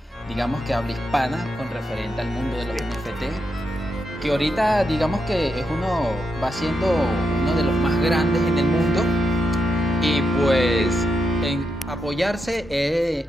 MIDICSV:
0, 0, Header, 1, 2, 480
1, 0, Start_track
1, 0, Tempo, 486618
1, 110, Time_signature, 3, 2, 24, 8
1, 3469, Tempo, 537634
1, 4429, Tempo, 588235
1, 4909, Tempo, 657174
1, 5869, Tempo, 699301
1, 10293, End_track
2, 0, Start_track
2, 0, Title_t, "Pipe organ"
2, 0, Program_c, 0, 19
2, 106, Note_on_c, 0, 73, 62
2, 108, Note_on_c, 0, 46, 70
2, 109, Note_on_c, 0, 34, 62
2, 216, Note_off_c, 0, 73, 0
2, 232, Note_on_c, 0, 70, 53
2, 339, Note_off_c, 0, 70, 0
2, 346, Note_on_c, 0, 77, 65
2, 457, Note_off_c, 0, 77, 0
2, 466, Note_on_c, 0, 73, 59
2, 577, Note_off_c, 0, 73, 0
2, 586, Note_on_c, 0, 77, 62
2, 697, Note_off_c, 0, 77, 0
2, 710, Note_on_c, 0, 70, 67
2, 819, Note_off_c, 0, 70, 0
2, 831, Note_on_c, 0, 77, 63
2, 939, Note_off_c, 0, 77, 0
2, 948, Note_on_c, 0, 73, 59
2, 1057, Note_off_c, 0, 73, 0
2, 1066, Note_on_c, 0, 82, 96
2, 1176, Note_off_c, 0, 82, 0
2, 1186, Note_on_c, 0, 70, 58
2, 1295, Note_off_c, 0, 70, 0
2, 1303, Note_on_c, 0, 77, 65
2, 1413, Note_off_c, 0, 77, 0
2, 1417, Note_on_c, 0, 73, 73
2, 1511, Note_off_c, 0, 34, 0
2, 1511, Note_off_c, 0, 46, 0
2, 1520, Note_off_c, 0, 73, 0
2, 1537, Note_on_c, 0, 46, 80
2, 1540, Note_on_c, 0, 34, 78
2, 1540, Note_on_c, 0, 73, 72
2, 1652, Note_off_c, 0, 73, 0
2, 1665, Note_on_c, 0, 70, 64
2, 1774, Note_off_c, 0, 70, 0
2, 1781, Note_on_c, 0, 78, 68
2, 1892, Note_off_c, 0, 78, 0
2, 1895, Note_on_c, 0, 73, 66
2, 2008, Note_off_c, 0, 73, 0
2, 2020, Note_on_c, 0, 78, 75
2, 2130, Note_off_c, 0, 78, 0
2, 2138, Note_on_c, 0, 70, 73
2, 2248, Note_off_c, 0, 70, 0
2, 2255, Note_on_c, 0, 78, 75
2, 2366, Note_off_c, 0, 78, 0
2, 2377, Note_on_c, 0, 73, 72
2, 2486, Note_off_c, 0, 73, 0
2, 2500, Note_on_c, 0, 82, 97
2, 2607, Note_off_c, 0, 82, 0
2, 2618, Note_on_c, 0, 70, 65
2, 2726, Note_off_c, 0, 70, 0
2, 2734, Note_on_c, 0, 78, 67
2, 2843, Note_off_c, 0, 78, 0
2, 2860, Note_on_c, 0, 73, 77
2, 2934, Note_off_c, 0, 46, 0
2, 2935, Note_off_c, 0, 34, 0
2, 2962, Note_off_c, 0, 73, 0
2, 2981, Note_on_c, 0, 31, 80
2, 2982, Note_on_c, 0, 72, 75
2, 2983, Note_on_c, 0, 43, 90
2, 3089, Note_off_c, 0, 72, 0
2, 3102, Note_on_c, 0, 70, 66
2, 3210, Note_off_c, 0, 70, 0
2, 3225, Note_on_c, 0, 76, 108
2, 3333, Note_off_c, 0, 76, 0
2, 3350, Note_on_c, 0, 72, 69
2, 3459, Note_off_c, 0, 72, 0
2, 3470, Note_on_c, 0, 76, 69
2, 3572, Note_off_c, 0, 76, 0
2, 3586, Note_on_c, 0, 70, 75
2, 3688, Note_off_c, 0, 70, 0
2, 3704, Note_on_c, 0, 76, 81
2, 3806, Note_off_c, 0, 76, 0
2, 3817, Note_on_c, 0, 72, 65
2, 3908, Note_off_c, 0, 31, 0
2, 3910, Note_off_c, 0, 43, 0
2, 3918, Note_off_c, 0, 72, 0
2, 3934, Note_on_c, 0, 29, 73
2, 3937, Note_on_c, 0, 41, 74
2, 3937, Note_on_c, 0, 72, 67
2, 4044, Note_off_c, 0, 72, 0
2, 4056, Note_on_c, 0, 69, 64
2, 4166, Note_off_c, 0, 69, 0
2, 4179, Note_on_c, 0, 75, 87
2, 4290, Note_off_c, 0, 75, 0
2, 4305, Note_on_c, 0, 72, 65
2, 4412, Note_off_c, 0, 72, 0
2, 4414, Note_off_c, 0, 29, 0
2, 4415, Note_off_c, 0, 41, 0
2, 4430, Note_on_c, 0, 34, 72
2, 4430, Note_on_c, 0, 46, 73
2, 4430, Note_on_c, 0, 73, 65
2, 4534, Note_off_c, 0, 73, 0
2, 4550, Note_on_c, 0, 70, 62
2, 4654, Note_off_c, 0, 70, 0
2, 4666, Note_on_c, 0, 77, 70
2, 4773, Note_off_c, 0, 77, 0
2, 4789, Note_on_c, 0, 73, 53
2, 4897, Note_off_c, 0, 73, 0
2, 4910, Note_on_c, 0, 77, 59
2, 5010, Note_off_c, 0, 77, 0
2, 5024, Note_on_c, 0, 70, 65
2, 5125, Note_off_c, 0, 70, 0
2, 5138, Note_on_c, 0, 77, 56
2, 5242, Note_off_c, 0, 77, 0
2, 5258, Note_on_c, 0, 73, 66
2, 5362, Note_off_c, 0, 73, 0
2, 5376, Note_on_c, 0, 82, 79
2, 5482, Note_off_c, 0, 82, 0
2, 5498, Note_on_c, 0, 70, 50
2, 5606, Note_off_c, 0, 70, 0
2, 5620, Note_on_c, 0, 77, 64
2, 5730, Note_off_c, 0, 77, 0
2, 5747, Note_on_c, 0, 73, 67
2, 5840, Note_off_c, 0, 34, 0
2, 5840, Note_off_c, 0, 46, 0
2, 5852, Note_off_c, 0, 73, 0
2, 5870, Note_on_c, 0, 34, 68
2, 5870, Note_on_c, 0, 41, 54
2, 5871, Note_on_c, 0, 53, 56
2, 5871, Note_on_c, 0, 65, 56
2, 5872, Note_on_c, 0, 58, 54
2, 5872, Note_on_c, 0, 62, 58
2, 9254, Note_off_c, 0, 34, 0
2, 9255, Note_off_c, 0, 41, 0
2, 9256, Note_off_c, 0, 53, 0
2, 9256, Note_off_c, 0, 58, 0
2, 9256, Note_off_c, 0, 65, 0
2, 9257, Note_off_c, 0, 62, 0
2, 10293, End_track
0, 0, End_of_file